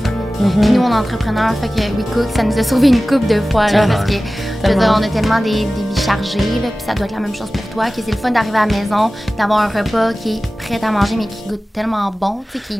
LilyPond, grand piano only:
\new Staff \with { instrumentName = "Grand piano" } { \time 4/4 \key bes \major \tempo 4 = 104 << { r2. <bes g'>8 <c' a'>16 <d' bes'>16~ | <d' bes'>16 r2. r8. | r1 | r1 |
r1 | } \\ { <f bes d' a'>8. r16 <f bes d' a'>4. r4. | <ees c' d' bes'>8. r16 <ees c' d' bes'>4. r4. | <ees c' d' bes'>8. r16 <ees c' d' c''>4 r16 <ees' c''>8 r16 <ees' c''>8 r8 | r1 |
r1 | } >> }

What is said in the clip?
Oui. Mhm. Puis nous, on est entrepreneurs, fait que We Cook, ça nous a sauvé une coupe de fois. Là, parce que, je veux dire, on a tellement des, des vies chargées, là, puis ça doit être la même chose pour toi, que c'est le fun d'arriver à la maison, d'avoir un repas qui est prêt à manger, mais qui goûte tellement bon, tu sais, qui est